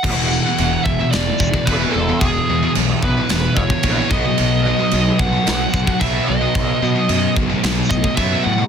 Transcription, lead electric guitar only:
X:1
M:4/4
L:1/8
Q:1/4=111
K:Emix
V:1 name="Lead electric guitar"
f3 e d2 B A | G2 z B2 c2 ^d- | ^d3 f3 e d- | ^d3 z2 d e f |]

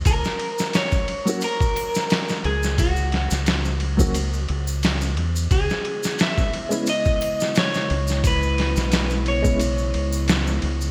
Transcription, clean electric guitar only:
X:1
M:4/4
L:1/8
Q:"Swing 16ths" 1/4=88
K:C#dor
V:1 name="Clean electric guitar"
A2 c2 A3 G | F3 z4 z | G2 e2 d2 c2 | B3 c3 z2 |]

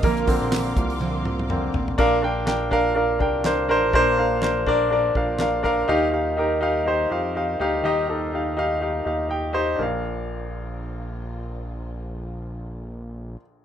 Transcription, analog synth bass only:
X:1
M:4/4
L:1/16
Q:"Swing 16ths" 1/4=123
K:Bb
V:1 name="Analog synth bass" clef=bass
B,,,3 B,,,3 C,,8 A,,,2 | B,,,8- B,,,2 C,,4 A,,,2 | B,,,8- B,,,2 B,,,6 | E,,8- E,,2 F,,4 D,,2 |
E,,8- E,,2 E,,6 | B,,,16- | B,,,16 |]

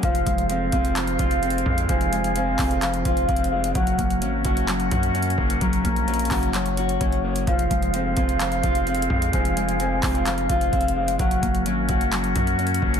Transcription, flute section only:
X:1
M:4/4
L:1/8
Q:1/4=129
K:Fphr
V:1 name="Flute section"
[CFAf]8- | [CFAf]8 | [DGBg]8- | [DGBg]8 |
[CFAf]8- | [CFAf]8 | [DGBg]8 |]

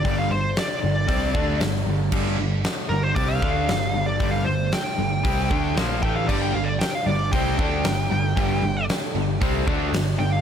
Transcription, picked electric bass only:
X:1
M:4/4
L:1/8
Q:1/4=115
K:Cdor
V:1 name="Picked electric bass" clef=bass
G,,, G,,, z G,,, C,, D,, G,,, G,,, | G,,, G,,, z G,,, C,, D,, G,,, G,,, | G,,, G,,, z G,,, C,, D,, B,,, A,,, | G,,, G,,, z G,,, C,, D,, G,,, G,,, |
G,,, G,,, z G,,, C,, D,, G,,, G,,, |]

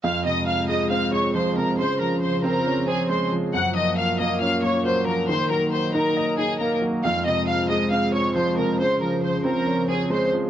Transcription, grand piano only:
X:1
M:4/4
L:1/8
Q:1/4=137
K:Fphr
V:1 name="Grand piano" clef=bass
F,, C,2 A, C A, F, C, | D, F,2 C D C A, F, | G,, F,2 B, D B, G, F, | E, G,2 E e E B, G, |
F,, C,2 A, C A, F, C, | D, F,2 C D C A, F, |]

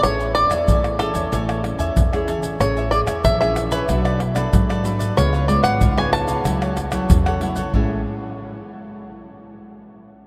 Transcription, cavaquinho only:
X:1
M:4/4
L:1/16
Q:1/4=93
K:A
V:1 name="Cavaquinho"
[Aceg] [ceg] z [ceg] [Aeg]2 [Aceg] [ceg] [Aceg] [ceg] z [ceg]2 [ceg] [Aceg] [ceg] | [Aceg] [ceg]2 [ceg] [Aceg] [ceg]2 [ceg] [DABd] [ABd] z [ABd]2 [ABd] [DABd] [ABd] | [^EBc^e] [Bce]2 [Bce] [EBce] [Bce]2 [Bce] [=EAcf] [Acf] z [Acf]2 [Acf] [EAcf] [Acf] | [Aceg]2 z12 z2 |]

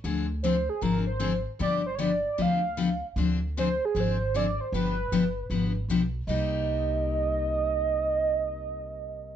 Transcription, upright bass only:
X:1
M:4/4
L:1/8
Q:"Swing" 1/4=154
K:Cm
V:1 name="Upright bass" clef=bass
D,,4 A,,,4 | G,,,4 D,,4 | D,,4 A,,,4 | G,,,2 G,,,2 A,,,2 =B,,,2 |
C,,8- | C,,8 |]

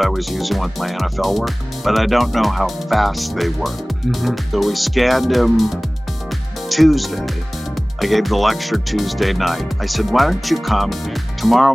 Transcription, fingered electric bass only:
X:1
M:4/4
L:1/16
Q:1/4=124
K:Cm
V:1 name="Fingered electric bass" clef=bass
C,, z C,, z B,, z4 C,, B,,, C,, z C, z C,, | C,, z C,, z B,, z3 C,, E,,2 B,, B,,,3 z | F,, z F,, z E,, z4 F,, E,, F,, z F,,, z F,, | E,, z E,, z C,, z3 E,, G,,2 C,, z2 E,, C,, |
C,, z C,, z B,, z4 C,, B,,, C,, z C, z C,, | C,, z C,, z B,, z3 C,, E,,2 B,, B,,,3 z |]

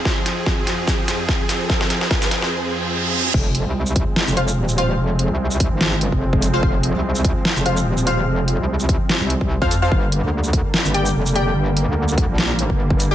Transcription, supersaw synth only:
X:1
M:4/4
L:1/8
Q:"Swing 16ths" 1/4=146
K:Fdor
V:1 name="Supersaw synth" clef=bass
[F,,F,CA]8- | [F,,F,CA]8 | [F,A,C]8- | [F,A,C]8- |
[F,A,C]8- | [F,A,C]8 | [D,G,B,]8- | [D,G,B,]8 |]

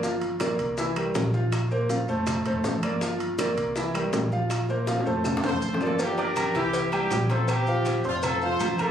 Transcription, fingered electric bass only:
X:1
M:4/4
L:1/8
Q:1/4=161
K:F
V:1 name="Fingered electric bass" clef=bass
G,,,3 C,,3 B,,,2- | B,,,3 F,,,2 F,,, G,,,2- | G,,,3 C,,3 B,,,2- | B,,,3 F,,,2 F,,, G,,,2- |
G,,,3 C,,3 B,,,2- | B,,,3 F,,,3 G,,,2 |]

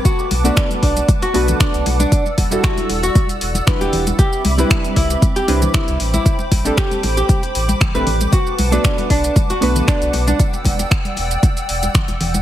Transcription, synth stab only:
X:1
M:4/4
L:1/16
Q:"Swing 16ths" 1/4=116
K:Em
V:1 name="Synth stab"
z3 [A,B,DFB]6- [A,B,DFB] [A,B,DFB]6 | z3 [G,DEFA]8- [G,DEFA] [G,DEFB]4 | z3 [G,CDEB]6- [G,CDEB] [G,CDEB]4 z2 | z3 [A,CDGA]8- [A,CDGA] z [A,CDGB] z2 |
z3 [A,B,DFB]6- [A,B,DFB] [A,B,DFB]6 | z16 |]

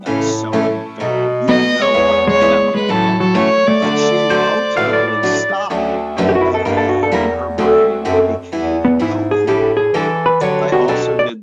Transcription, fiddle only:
X:1
M:4/4
L:1/8
Q:"Swing" 1/4=128
K:D
V:1 name="Fiddle"
z6 ^d c- | c c2 B A A c d- | d6- d z | z8 |
z8 | z8 |]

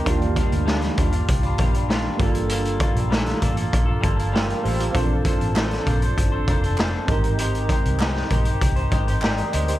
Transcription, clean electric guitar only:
X:1
M:4/4
L:1/16
Q:1/4=98
K:Gm
V:1 name="Clean electric guitar"
[E,G,DF]2 [E,G,DF]2 [G,DF]2 [E,G,DF] [G,DF]2 [G,DF] [E,G,DF] [G,DF] [E,G,DF]2 [G,B,FA]2 | [G,B,FA]2 [G,B,FA]2 [G,B,FA]2 [G,B,FA] [B,FA]2 [B,FA] [G,B,FA] [B,FA] [G,B,FA]2 [G,B,FA]2 | [B,DAc]2 [B,DAc]2 [B,DAc]2 [B,DAc] [DAc]2 [DAc] [B,DAc] [DAc] [B,DAc]2 [_A,EGc]2 | [_A,EGc]2 [A,EGc]2 [A,EGc]2 [A,EGc] [EGc]2 [EGc] [A,EGc] [EGc] [A,EGc]2 [A,EGc]2 |]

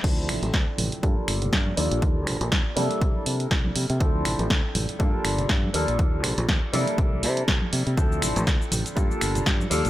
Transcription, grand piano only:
X:1
M:4/4
L:1/8
Q:"Swing 16ths" 1/4=121
K:Dm
V:1 name="Grand piano"
[F,CDEA]4 [G,B,DFA]3 [G,B,DFA]- | [G,B,DFA]3 [G,B,DEA]4- [G,B,DEA] | [F,CDEA]4 [G,B,DFA]3 [G,B,DFA]- | [G,B,DFA]3 [G,B,DEA]4- [G,B,DEA] |
[F,CDEA]4 [G,B,DFA]3 [G,B,DFA] |]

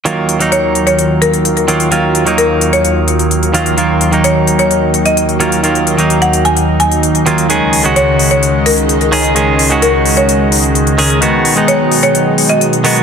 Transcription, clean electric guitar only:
X:1
M:4/4
L:1/16
Q:1/4=129
K:Ebm
V:1 name="Clean electric guitar"
[E,G,B,F]3 [E,G,B,E]8- [E,G,B,E]3 [E,G,B,F]2 | [E,G,B,F]3 [E,G,B,E]8- [E,G,B,E]3 [E,G,B,F]2 | [E,G,B,F]3 [E,G,B,E]8- [E,G,B,E]3 [E,G,B,F]2 | [E,G,B,F]3 [E,G,B,E]8- [E,G,B,E]3 [E,G,B,F]2 |
[E,A,DA]3 [E,A,DG]8- [E,A,DG]3 [E,A,DA]2 | [E,A,DA]3 [E,A,DG]8- [E,A,DG]3 [E,A,DA]2 | [^D,^G,=B,^F]3 [D,G,B,^D]8- [D,G,B,D]3 [D,G,B,F]2 |]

